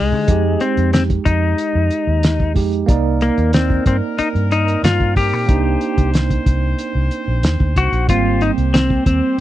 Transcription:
0.00 0.14 C2 medium
0.00 0.23 G#3 medium
0.00 0.63 G#3 medium
0.00 0.24 D#4 medium
0.00 0.25 G4 medium
0.12 0.25 D3 medium
0.27 0.55 F2 medium
0.27 2.51 G#3 medium
0.27 2.52 D#4 medium
0.27 2.53 G4 medium
0.27 kick loud
0.27 closed hi-hat medium
0.60 0.91 C4 medium
0.60 closed hi-hat medium
0.77 1.17 F2 medium
0.77 closed hi-hat soft
0.93 1.02 C4 medium
0.93 snare loud
0.93 closed hi-hat medium
1.10 kick medium
1.10 closed hi-hat soft
1.25 1.53 F2 loud
1.25 2.52 D#4 medium
1.25 kick medium
1.25 closed hi-hat medium
1.58 closed hi-hat medium
1.75 1.88 F2 medium
1.91 closed hi-hat medium
2.07 2.56 D#2 medium
2.23 snare loud
2.23 closed hi-hat medium
2.40 kick medium
2.54 2.83 F2 medium
2.54 2.88 G#3 medium
2.54 2.88 D#4 medium
2.54 2.89 G4 medium
2.54 kick medium
2.54 open hi-hat medium
2.73 closed hi-hat soft
2.86 3.29 C2 medium
2.86 5.43 A#3 medium
2.86 8.04 C4 medium
2.86 5.45 D#4 medium
2.86 5.46 A#4 medium
2.86 5.44 D5 medium
2.86 kick loud
2.86 closed hi-hat medium
3.21 3.52 A#3 medium
3.21 closed hi-hat medium
3.38 3.78 D#2 medium
3.38 closed hi-hat soft
3.53 3.86 C4 medium
3.53 snare loud
3.53 closed hi-hat medium
3.70 kick medium
3.86 4.00 G2 medium
3.86 3.96 C4 medium
3.86 kick medium
3.86 closed hi-hat medium
4.18 4.27 D#4 medium
4.18 muted fingered electric bass stroke soft
4.18 closed hi-hat medium
4.35 4.75 G2 medium
4.35 closed hi-hat soft
4.51 4.84 D#4 medium
4.51 closed hi-hat medium
4.68 closed hi-hat soft
4.83 5.33 G2 medium
4.83 5.14 F4 loud
4.83 snare loud
4.83 closed hi-hat medium
5.00 kick medium
5.16 6.10 G4 loud
5.16 kick medium
5.16 open hi-hat medium
5.33 5.46 A#2 medium
5.46 5.75 C2 medium
5.46 8.03 A#3 medium
5.46 8.04 D4 medium
5.46 8.05 D#4 medium
5.46 8.06 C5 medium
5.46 kick loud
5.46 closed hi-hat medium
5.81 closed hi-hat medium
5.97 6.37 C2 medium
5.97 kick medium
5.97 closed hi-hat soft
6.14 snare loud
6.14 closed hi-hat medium
6.30 kick medium
6.30 closed hi-hat soft
6.46 6.73 C2 medium
6.46 kick medium
6.46 closed hi-hat medium
6.79 closed hi-hat medium
6.95 7.08 C2 medium
7.11 closed hi-hat medium
7.28 7.42 A#1 medium
7.43 7.58 D#2 medium
7.43 snare loud
7.43 closed hi-hat medium
7.60 7.74 D2 medium
7.60 kick medium
7.76 7.91 C2 medium
7.76 8.09 F#4 medium
7.76 kick medium
7.76 closed hi-hat medium
7.92 8.07 A#1 medium
7.92 closed hi-hat soft
8.07 8.49 G#1 medium
8.07 9.40 G3 medium
8.07 9.40 A#3 medium
8.07 9.40 C4 medium
8.07 8.42 F4 medium
8.07 9.40 G4 medium
8.07 9.40 C5 medium
8.07 kick loud
8.07 closed hi-hat medium
8.41 8.51 D#4 medium
8.41 closed hi-hat medium
8.58 8.97 C2 medium
8.58 closed hi-hat soft
8.74 9.06 C4 medium
8.74 snare loud
8.74 closed hi-hat medium
8.90 kick medium
9.06 9.20 D#2 medium
9.06 9.37 C4 medium
9.06 kick medium
9.06 closed hi-hat medium

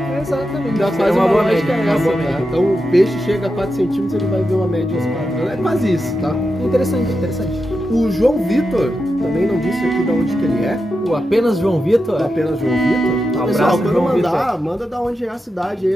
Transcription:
0.00 0.24 C#3 medium
0.00 0.15 E4 medium
0.27 0.70 C#3 medium
0.27 0.42 F#4 medium
0.49 0.64 C#4 medium
0.68 2.39 E3 medium
0.68 0.85 A3 medium
0.91 1.21 E4 soft
1.34 1.49 F#4 medium
1.55 1.70 C#4 medium
1.76 1.91 C#4 medium
1.98 2.28 E4 medium
2.38 3.88 B2 medium
2.38 2.55 F#4 medium
2.62 2.76 E4 medium
2.83 2.98 C#4 medium
3.04 3.34 E4 medium
3.47 3.62 G#4 medium
3.67 3.82 C#4 medium
3.90 4.04 C#4 medium
4.06 4.68 G#2 medium
4.10 4.40 D#4 medium
4.53 4.68 F#4 medium
4.74 4.89 D#4 medium
4.91 5.14 B2 medium
4.95 5.10 B3 medium
5.13 5.32 C#3 medium
5.13 5.46 D#4 medium
5.33 5.44 B2 medium
5.55 5.79 A2 medium
5.55 5.73 F#4 medium
5.77 5.97 G#2 medium
5.77 5.94 D#4 medium
5.98 6.19 B2 medium
5.98 6.16 D#4 medium
6.20 7.87 F#2 medium
6.20 6.52 D#4 medium
6.64 6.80 F#4 medium
6.85 7.01 D#4 medium
7.07 7.22 B3 medium
7.28 7.58 D#4 medium
7.71 7.86 F#4 medium
7.92 8.08 D#4 medium
8.14 8.29 D#4 medium
8.35 8.95 F#3 medium
8.35 8.66 E4 medium
8.78 8.93 F#4 medium
8.99 9.14 C#4 medium
9.20 9.65 A3 medium
9.20 9.35 A3 medium
9.41 9.71 E4 medium
9.63 10.06 B3 medium
9.85 9.99 F#4 medium
10.06 10.26 A3 medium
10.06 10.21 C#4 medium
10.27 10.87 G#3 medium
10.27 10.42 C#4 medium
10.49 10.78 E4 medium
10.91 11.06 F#4 medium
11.12 11.27 C#4 medium
11.34 11.49 B3 medium
11.55 11.85 E4 medium
11.97 12.12 F#4 medium
12.19 12.33 E4 medium
12.39 12.54 E4 medium
12.60 13.21 B3 medium
12.60 12.90 D#4 medium
13.03 13.18 F#4 medium
13.24 13.39 D#4 medium
13.46 13.86 G#3 medium
13.46 13.61 B3 medium
13.67 13.97 F#4 medium
13.89 14.26 F#3 medium
14.09 14.24 G#4 medium

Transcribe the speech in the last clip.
Exatamente. Dá quase uma, boa lógica média. essa, uma boa tá? média. Então, o peixe chega a 4 centímetros, ele vai ver uma média de uns 4 anos. É quase isso, tá? Interessante, interessante. O João Vitor também não disse aqui de onde que ele é, O apenas João Vitor. apenas João Vitor. Então, abraço, pessoal, quando João mandar, manda da onde é a cidade aí.